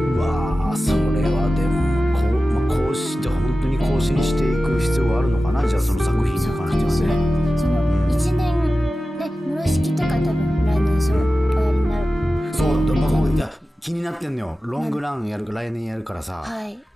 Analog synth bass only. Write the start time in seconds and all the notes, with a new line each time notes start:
Already playing: C2
0.14 D#1
0.50 F1
0.87 F1
1.79 C2
2.70 F1
3.26 F1
4.17 D#1
4.72 A#1
6.00 A#1
6.36 D#1
6.73 D#1
7.65 A#1
9.65 F1
10.02 F1
10.58 C2
11.85 D#1
12.21 F1
12.58 F1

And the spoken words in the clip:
うわあ、うんそれはでもこう、まあ、更新だから本当に更新していく必要はあるのかな？じゃあその作品に関してはね。そうかもしれない。そのうん一年、ね、室式とか多分来年そううんおやりになる。そうで僕もいや気になってんのよロングランやる来年やるからさ、はい。